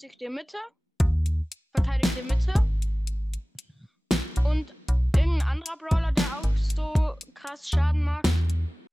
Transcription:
0, 0, Header, 1, 3, 480
1, 0, Start_track
1, 0, Tempo, 1034483
1, 464, Time_signature, 4, 2, 24, 8
1, 4117, End_track
2, 0, Start_track
2, 0, Title_t, "FM bass"
2, 0, Program_c, 0, 39
2, 466, Note_on_c, 0, 39, 109
2, 654, Note_off_c, 0, 39, 0
2, 825, Note_on_c, 0, 34, 90
2, 919, Note_off_c, 0, 34, 0
2, 948, Note_on_c, 0, 34, 51
2, 995, Note_off_c, 0, 34, 0
2, 1068, Note_on_c, 0, 34, 82
2, 1161, Note_off_c, 0, 34, 0
2, 1186, Note_on_c, 0, 32, 102
2, 1564, Note_off_c, 0, 32, 0
2, 1908, Note_on_c, 0, 35, 46
2, 1955, Note_off_c, 0, 35, 0
2, 2028, Note_on_c, 0, 35, 94
2, 2121, Note_off_c, 0, 35, 0
2, 2267, Note_on_c, 0, 35, 93
2, 2361, Note_off_c, 0, 35, 0
2, 2386, Note_on_c, 0, 37, 109
2, 2575, Note_off_c, 0, 37, 0
2, 2745, Note_on_c, 0, 34, 88
2, 2840, Note_off_c, 0, 34, 0
2, 2867, Note_on_c, 0, 32, 51
2, 2915, Note_off_c, 0, 32, 0
2, 2987, Note_on_c, 0, 32, 92
2, 3175, Note_off_c, 0, 32, 0
2, 3587, Note_on_c, 0, 39, 90
2, 3775, Note_off_c, 0, 39, 0
2, 3826, Note_on_c, 0, 40, 99
2, 4015, Note_off_c, 0, 40, 0
2, 4117, End_track
3, 0, Start_track
3, 0, Title_t, "Drums"
3, 464, Note_on_c, 9, 42, 75
3, 465, Note_on_c, 9, 36, 117
3, 510, Note_off_c, 9, 42, 0
3, 511, Note_off_c, 9, 36, 0
3, 584, Note_on_c, 9, 42, 50
3, 630, Note_off_c, 9, 42, 0
3, 704, Note_on_c, 9, 42, 78
3, 750, Note_off_c, 9, 42, 0
3, 822, Note_on_c, 9, 42, 45
3, 824, Note_on_c, 9, 36, 89
3, 868, Note_off_c, 9, 42, 0
3, 871, Note_off_c, 9, 36, 0
3, 943, Note_on_c, 9, 38, 110
3, 944, Note_on_c, 9, 42, 63
3, 990, Note_off_c, 9, 38, 0
3, 991, Note_off_c, 9, 42, 0
3, 1064, Note_on_c, 9, 42, 54
3, 1111, Note_off_c, 9, 42, 0
3, 1185, Note_on_c, 9, 36, 111
3, 1188, Note_on_c, 9, 42, 71
3, 1231, Note_off_c, 9, 36, 0
3, 1234, Note_off_c, 9, 42, 0
3, 1309, Note_on_c, 9, 42, 48
3, 1356, Note_off_c, 9, 42, 0
3, 1426, Note_on_c, 9, 42, 68
3, 1472, Note_off_c, 9, 42, 0
3, 1548, Note_on_c, 9, 42, 50
3, 1594, Note_off_c, 9, 42, 0
3, 1664, Note_on_c, 9, 42, 64
3, 1711, Note_off_c, 9, 42, 0
3, 1906, Note_on_c, 9, 38, 122
3, 1909, Note_on_c, 9, 42, 78
3, 1953, Note_off_c, 9, 38, 0
3, 1955, Note_off_c, 9, 42, 0
3, 2023, Note_on_c, 9, 42, 54
3, 2069, Note_off_c, 9, 42, 0
3, 2266, Note_on_c, 9, 42, 62
3, 2313, Note_off_c, 9, 42, 0
3, 2385, Note_on_c, 9, 36, 123
3, 2386, Note_on_c, 9, 42, 72
3, 2432, Note_off_c, 9, 36, 0
3, 2432, Note_off_c, 9, 42, 0
3, 2506, Note_on_c, 9, 42, 51
3, 2553, Note_off_c, 9, 42, 0
3, 2625, Note_on_c, 9, 42, 87
3, 2671, Note_off_c, 9, 42, 0
3, 2743, Note_on_c, 9, 42, 46
3, 2745, Note_on_c, 9, 36, 95
3, 2790, Note_off_c, 9, 42, 0
3, 2791, Note_off_c, 9, 36, 0
3, 2865, Note_on_c, 9, 38, 114
3, 2866, Note_on_c, 9, 42, 63
3, 2911, Note_off_c, 9, 38, 0
3, 2912, Note_off_c, 9, 42, 0
3, 2986, Note_on_c, 9, 42, 52
3, 3032, Note_off_c, 9, 42, 0
3, 3109, Note_on_c, 9, 42, 76
3, 3156, Note_off_c, 9, 42, 0
3, 3226, Note_on_c, 9, 36, 96
3, 3231, Note_on_c, 9, 42, 48
3, 3273, Note_off_c, 9, 36, 0
3, 3277, Note_off_c, 9, 42, 0
3, 3346, Note_on_c, 9, 42, 68
3, 3392, Note_off_c, 9, 42, 0
3, 3467, Note_on_c, 9, 42, 49
3, 3514, Note_off_c, 9, 42, 0
3, 3583, Note_on_c, 9, 42, 62
3, 3629, Note_off_c, 9, 42, 0
3, 3825, Note_on_c, 9, 38, 118
3, 3827, Note_on_c, 9, 42, 75
3, 3871, Note_off_c, 9, 38, 0
3, 3873, Note_off_c, 9, 42, 0
3, 3942, Note_on_c, 9, 42, 52
3, 3989, Note_off_c, 9, 42, 0
3, 4117, End_track
0, 0, End_of_file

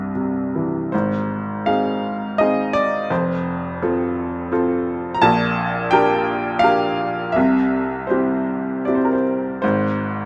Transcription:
0, 0, Header, 1, 2, 480
1, 0, Start_track
1, 0, Tempo, 766284
1, 582, Time_signature, 3, 2, 24, 8
1, 1049, Tempo, 710900
1, 4889, Tempo, 758534
1, 6718, End_track
2, 0, Start_track
2, 0, Title_t, "Upright piano"
2, 0, Program_c, 0, 0
2, 0, Control_c, 0, 64, 127
2, 0, Note_on_c, 0, 36, 46
2, 0, Note_on_c, 0, 43, 37
2, 95, Note_on_c, 0, 48, 39
2, 346, Note_on_c, 0, 52, 37
2, 561, Note_off_c, 0, 36, 0
2, 565, Note_off_c, 0, 43, 0
2, 568, Note_off_c, 0, 48, 0
2, 577, Note_on_c, 0, 72, 54
2, 578, Note_off_c, 0, 52, 0
2, 589, Note_on_c, 0, 44, 49
2, 590, Note_on_c, 0, 32, 44
2, 591, Control_c, 0, 64, 0
2, 683, Control_c, 0, 64, 127
2, 1041, Note_on_c, 0, 77, 69
2, 1047, Note_on_c, 0, 60, 38
2, 1047, Note_on_c, 0, 63, 33
2, 1049, Note_on_c, 0, 68, 43
2, 1062, Note_off_c, 0, 72, 0
2, 1521, Note_off_c, 0, 60, 0
2, 1521, Note_off_c, 0, 63, 0
2, 1522, Note_off_c, 0, 68, 0
2, 1528, Note_on_c, 0, 75, 72
2, 1540, Note_on_c, 0, 63, 36
2, 1541, Note_on_c, 0, 60, 42
2, 1543, Note_on_c, 0, 68, 49
2, 1547, Note_off_c, 0, 77, 0
2, 1754, Note_off_c, 0, 75, 0
2, 1764, Note_on_c, 0, 74, 78
2, 1989, Note_off_c, 0, 32, 0
2, 1989, Note_off_c, 0, 44, 0
2, 2000, Note_off_c, 0, 60, 0
2, 2000, Note_off_c, 0, 63, 0
2, 2002, Note_off_c, 0, 68, 0
2, 2014, Note_off_c, 0, 74, 0
2, 2014, Note_on_c, 0, 72, 57
2, 2015, Note_on_c, 0, 29, 60
2, 2015, Note_on_c, 0, 41, 63
2, 2021, Control_c, 0, 64, 0
2, 2142, Control_c, 0, 64, 127
2, 2466, Note_off_c, 0, 72, 0
2, 2500, Note_on_c, 0, 60, 45
2, 2500, Note_on_c, 0, 69, 47
2, 2504, Note_on_c, 0, 65, 41
2, 2957, Note_off_c, 0, 60, 0
2, 2962, Note_off_c, 0, 65, 0
2, 2962, Note_off_c, 0, 69, 0
2, 2968, Note_on_c, 0, 60, 48
2, 2972, Note_on_c, 0, 65, 45
2, 2974, Note_on_c, 0, 69, 54
2, 3392, Note_on_c, 0, 82, 71
2, 3418, Note_off_c, 0, 29, 0
2, 3418, Note_off_c, 0, 41, 0
2, 3427, Note_off_c, 0, 60, 0
2, 3430, Note_off_c, 0, 65, 0
2, 3431, Note_off_c, 0, 69, 0
2, 3440, Note_off_c, 0, 82, 0
2, 3440, Note_on_c, 0, 81, 91
2, 3442, Note_on_c, 0, 34, 64
2, 3443, Note_on_c, 0, 46, 74
2, 3453, Control_c, 0, 64, 0
2, 3572, Control_c, 0, 64, 127
2, 3887, Note_off_c, 0, 81, 0
2, 3907, Note_on_c, 0, 79, 92
2, 3917, Note_on_c, 0, 62, 50
2, 3920, Note_on_c, 0, 67, 50
2, 3922, Note_on_c, 0, 70, 61
2, 4370, Note_on_c, 0, 77, 89
2, 4381, Note_off_c, 0, 62, 0
2, 4382, Note_off_c, 0, 67, 0
2, 4383, Note_off_c, 0, 70, 0
2, 4394, Note_on_c, 0, 62, 50
2, 4399, Note_on_c, 0, 67, 48
2, 4402, Note_on_c, 0, 70, 47
2, 4404, Note_off_c, 0, 79, 0
2, 4859, Note_off_c, 0, 34, 0
2, 4860, Note_off_c, 0, 46, 0
2, 4863, Note_on_c, 0, 76, 67
2, 4873, Note_off_c, 0, 62, 0
2, 4875, Note_off_c, 0, 67, 0
2, 4877, Note_off_c, 0, 70, 0
2, 4889, Note_on_c, 0, 36, 59
2, 4889, Note_on_c, 0, 48, 59
2, 4890, Note_off_c, 0, 77, 0
2, 4895, Control_c, 0, 64, 0
2, 5003, Control_c, 0, 64, 127
2, 5323, Note_off_c, 0, 76, 0
2, 5338, Note_on_c, 0, 72, 49
2, 5357, Note_on_c, 0, 64, 38
2, 5358, Note_on_c, 0, 60, 44
2, 5362, Note_on_c, 0, 67, 45
2, 5807, Note_off_c, 0, 72, 0
2, 5824, Note_off_c, 0, 60, 0
2, 5824, Note_off_c, 0, 64, 0
2, 5826, Note_off_c, 0, 67, 0
2, 5832, Note_on_c, 0, 74, 46
2, 5846, Note_on_c, 0, 64, 33
2, 5847, Note_on_c, 0, 60, 36
2, 5851, Note_on_c, 0, 67, 37
2, 5894, Note_on_c, 0, 72, 46
2, 5898, Note_off_c, 0, 74, 0
2, 5956, Note_on_c, 0, 70, 43
2, 5958, Note_off_c, 0, 72, 0
2, 6007, Note_on_c, 0, 72, 45
2, 6019, Note_off_c, 0, 70, 0
2, 6074, Note_off_c, 0, 72, 0
2, 6298, Note_off_c, 0, 36, 0
2, 6298, Note_off_c, 0, 48, 0
2, 6311, Note_off_c, 0, 64, 0
2, 6312, Note_off_c, 0, 60, 0
2, 6314, Note_off_c, 0, 67, 0
2, 6317, Note_on_c, 0, 72, 65
2, 6329, Note_on_c, 0, 44, 62
2, 6330, Note_on_c, 0, 32, 56
2, 6331, Control_c, 0, 64, 0
2, 6460, Control_c, 0, 64, 127
2, 6718, Note_off_c, 0, 32, 0
2, 6718, Note_off_c, 0, 44, 0
2, 6718, Note_off_c, 0, 72, 0
2, 6718, End_track
0, 0, End_of_file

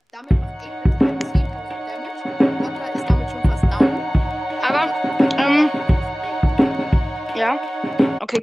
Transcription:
0, 0, Header, 1, 3, 480
1, 0, Start_track
1, 0, Key_signature, -6, "minor"
1, 0, Tempo, 697674
1, 213, Time_signature, 4, 2, 24, 8
1, 5638, End_track
2, 0, Start_track
2, 0, Title_t, "Violin section"
2, 0, Program_c, 0, 48
2, 209, Note_on_c, 0, 73, 57
2, 209, Note_on_c, 0, 78, 72
2, 210, Note_on_c, 0, 63, 63
2, 5638, Note_off_c, 0, 63, 0
2, 5638, Note_off_c, 0, 73, 0
2, 5638, Note_off_c, 0, 78, 0
2, 5638, End_track
3, 0, Start_track
3, 0, Title_t, "Drums"
3, 211, Note_on_c, 9, 36, 90
3, 213, Note_on_c, 9, 46, 73
3, 280, Note_off_c, 9, 36, 0
3, 281, Note_off_c, 9, 46, 0
3, 449, Note_on_c, 9, 46, 56
3, 518, Note_off_c, 9, 46, 0
3, 588, Note_on_c, 9, 36, 90
3, 656, Note_off_c, 9, 36, 0
3, 689, Note_on_c, 9, 46, 75
3, 693, Note_on_c, 9, 38, 100
3, 758, Note_off_c, 9, 46, 0
3, 762, Note_off_c, 9, 38, 0
3, 826, Note_on_c, 9, 38, 35
3, 895, Note_off_c, 9, 38, 0
3, 928, Note_on_c, 9, 36, 83
3, 931, Note_on_c, 9, 46, 57
3, 997, Note_off_c, 9, 36, 0
3, 1000, Note_off_c, 9, 46, 0
3, 1172, Note_on_c, 9, 46, 72
3, 1240, Note_off_c, 9, 46, 0
3, 1407, Note_on_c, 9, 46, 57
3, 1476, Note_off_c, 9, 46, 0
3, 1548, Note_on_c, 9, 38, 27
3, 1617, Note_off_c, 9, 38, 0
3, 1651, Note_on_c, 9, 46, 77
3, 1653, Note_on_c, 9, 38, 104
3, 1720, Note_off_c, 9, 46, 0
3, 1722, Note_off_c, 9, 38, 0
3, 1788, Note_on_c, 9, 38, 44
3, 1857, Note_off_c, 9, 38, 0
3, 1890, Note_on_c, 9, 46, 57
3, 1959, Note_off_c, 9, 46, 0
3, 2028, Note_on_c, 9, 38, 33
3, 2097, Note_off_c, 9, 38, 0
3, 2129, Note_on_c, 9, 46, 69
3, 2132, Note_on_c, 9, 36, 93
3, 2198, Note_off_c, 9, 46, 0
3, 2201, Note_off_c, 9, 36, 0
3, 2370, Note_on_c, 9, 36, 87
3, 2370, Note_on_c, 9, 46, 62
3, 2439, Note_off_c, 9, 36, 0
3, 2439, Note_off_c, 9, 46, 0
3, 2499, Note_on_c, 9, 36, 85
3, 2568, Note_off_c, 9, 36, 0
3, 2612, Note_on_c, 9, 46, 69
3, 2617, Note_on_c, 9, 38, 106
3, 2681, Note_off_c, 9, 46, 0
3, 2685, Note_off_c, 9, 38, 0
3, 2852, Note_on_c, 9, 46, 61
3, 2853, Note_on_c, 9, 36, 80
3, 2921, Note_off_c, 9, 46, 0
3, 2922, Note_off_c, 9, 36, 0
3, 3096, Note_on_c, 9, 46, 67
3, 3164, Note_off_c, 9, 46, 0
3, 3231, Note_on_c, 9, 38, 34
3, 3299, Note_off_c, 9, 38, 0
3, 3332, Note_on_c, 9, 46, 61
3, 3401, Note_off_c, 9, 46, 0
3, 3467, Note_on_c, 9, 38, 34
3, 3536, Note_off_c, 9, 38, 0
3, 3571, Note_on_c, 9, 46, 78
3, 3576, Note_on_c, 9, 38, 92
3, 3640, Note_off_c, 9, 46, 0
3, 3645, Note_off_c, 9, 38, 0
3, 3706, Note_on_c, 9, 38, 37
3, 3775, Note_off_c, 9, 38, 0
3, 3810, Note_on_c, 9, 46, 62
3, 3879, Note_off_c, 9, 46, 0
3, 3948, Note_on_c, 9, 38, 34
3, 4017, Note_off_c, 9, 38, 0
3, 4052, Note_on_c, 9, 46, 73
3, 4053, Note_on_c, 9, 36, 93
3, 4121, Note_off_c, 9, 46, 0
3, 4122, Note_off_c, 9, 36, 0
3, 4288, Note_on_c, 9, 46, 59
3, 4357, Note_off_c, 9, 46, 0
3, 4425, Note_on_c, 9, 36, 77
3, 4494, Note_off_c, 9, 36, 0
3, 4526, Note_on_c, 9, 46, 79
3, 4534, Note_on_c, 9, 38, 100
3, 4595, Note_off_c, 9, 46, 0
3, 4603, Note_off_c, 9, 38, 0
3, 4670, Note_on_c, 9, 38, 37
3, 4739, Note_off_c, 9, 38, 0
3, 4766, Note_on_c, 9, 36, 91
3, 4768, Note_on_c, 9, 46, 55
3, 4834, Note_off_c, 9, 36, 0
3, 4837, Note_off_c, 9, 46, 0
3, 5013, Note_on_c, 9, 46, 71
3, 5082, Note_off_c, 9, 46, 0
3, 5250, Note_on_c, 9, 46, 53
3, 5318, Note_off_c, 9, 46, 0
3, 5391, Note_on_c, 9, 38, 31
3, 5460, Note_off_c, 9, 38, 0
3, 5493, Note_on_c, 9, 46, 81
3, 5500, Note_on_c, 9, 38, 95
3, 5562, Note_off_c, 9, 46, 0
3, 5569, Note_off_c, 9, 38, 0
3, 5638, End_track
0, 0, End_of_file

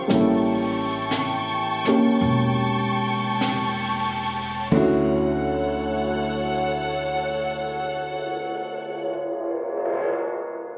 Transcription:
0, 0, Header, 1, 6, 480
1, 0, Start_track
1, 0, Key_signature, 2, "major"
1, 0, Tempo, 1018676
1, 44, Time_signature, 4, 2, 24, 8
1, 526, Tempo, 1094891
1, 1006, Tempo, 1188119
1, 1486, Tempo, 1318681
1, 1966, Tempo, 1392111
1, 4053, End_track
2, 0, Start_track
2, 0, Title_t, "String section"
2, 0, Program_c, 0, 48
2, 43, Note_on_c, 0, 81, 49
2, 45, Note_on_c, 0, 85, 57
2, 47, Note_on_c, 0, 79, 51
2, 1951, Note_off_c, 0, 81, 0
2, 1951, Note_off_c, 0, 85, 0
2, 1952, Note_off_c, 0, 79, 0
2, 1971, Note_on_c, 0, 78, 62
2, 1972, Note_on_c, 0, 69, 47
2, 1972, Note_on_c, 0, 73, 47
2, 3458, Note_off_c, 0, 69, 0
2, 3458, Note_off_c, 0, 78, 0
2, 3459, Note_off_c, 0, 73, 0
2, 4053, End_track
3, 0, Start_track
3, 0, Title_t, "Grand piano"
3, 0, Program_c, 1, 0
3, 0, Control_c, 1, 64, 127
3, 0, Note_on_c, 1, 53, 55
3, 0, Note_on_c, 1, 60, 49
3, 0, Note_on_c, 1, 61, 47
3, 0, Note_on_c, 1, 67, 58
3, 36, Note_on_c, 1, 55, 40
3, 41, Note_on_c, 1, 58, 39
3, 46, Note_off_c, 1, 61, 0
3, 46, Note_on_c, 1, 61, 36
3, 51, Note_off_c, 1, 60, 0
3, 51, Control_c, 1, 64, 0
3, 54, Note_on_c, 1, 64, 38
3, 55, Note_off_c, 1, 53, 0
3, 60, Note_off_c, 1, 67, 0
3, 60, Note_on_c, 1, 69, 49
3, 125, Control_c, 1, 64, 127
3, 848, Note_off_c, 1, 58, 0
3, 854, Note_off_c, 1, 61, 0
3, 854, Note_on_c, 1, 58, 37
3, 861, Note_on_c, 1, 61, 35
3, 863, Note_on_c, 1, 67, 38
3, 1962, Note_off_c, 1, 55, 0
3, 1962, Note_off_c, 1, 61, 0
3, 1965, Note_on_c, 1, 38, 48
3, 1966, Note_off_c, 1, 58, 0
3, 1967, Note_on_c, 1, 50, 43
3, 1967, Note_on_c, 1, 61, 43
3, 1968, Note_off_c, 1, 64, 0
3, 1969, Control_c, 1, 64, 0
3, 1970, Note_off_c, 1, 67, 0
3, 1971, Note_off_c, 1, 69, 0
3, 1974, Note_on_c, 1, 64, 45
3, 1975, Note_on_c, 1, 66, 55
3, 2033, Control_c, 1, 64, 127
3, 3465, Note_off_c, 1, 38, 0
3, 3467, Note_off_c, 1, 50, 0
3, 3468, Note_off_c, 1, 61, 0
3, 3474, Note_off_c, 1, 64, 0
3, 3476, Note_off_c, 1, 66, 0
3, 4053, End_track
4, 0, Start_track
4, 0, Title_t, "Upright bass"
4, 0, Program_c, 2, 32
4, 48, Note_on_c, 2, 33, 67
4, 989, Note_off_c, 2, 33, 0
4, 1006, Note_on_c, 2, 28, 64
4, 1951, Note_off_c, 2, 28, 0
4, 1966, Note_on_c, 2, 38, 62
4, 3453, Note_off_c, 2, 38, 0
4, 4053, End_track
5, 0, Start_track
5, 0, Title_t, "Cymbal swell"
5, 2299, Note_on_c, 9, 59, 35
5, 3797, Note_off_c, 9, 59, 0
5, 4053, End_track
6, 0, Start_track
6, 0, Title_t, "Drums"
6, 45, Note_on_c, 9, 25, 32
6, 45, Note_on_c, 9, 38, 28
6, 92, Note_off_c, 9, 38, 0
6, 523, Note_on_c, 9, 38, 40
6, 523, Note_on_c, 9, 44, 50
6, 567, Note_off_c, 9, 38, 0
6, 567, Note_off_c, 9, 44, 0
6, 846, Note_on_c, 9, 38, 23
6, 890, Note_off_c, 9, 38, 0
6, 1010, Note_off_c, 9, 25, 0
6, 1010, Note_on_c, 9, 25, 31
6, 1490, Note_on_c, 9, 38, 35
6, 1490, Note_on_c, 9, 44, 38
6, 1526, Note_off_c, 9, 38, 0
6, 1526, Note_off_c, 9, 44, 0
6, 1966, Note_on_c, 9, 36, 44
6, 1969, Note_on_c, 9, 49, 42
6, 2000, Note_off_c, 9, 36, 0
6, 2004, Note_off_c, 9, 49, 0
6, 2358, Note_off_c, 9, 25, 0
6, 4053, End_track
0, 0, End_of_file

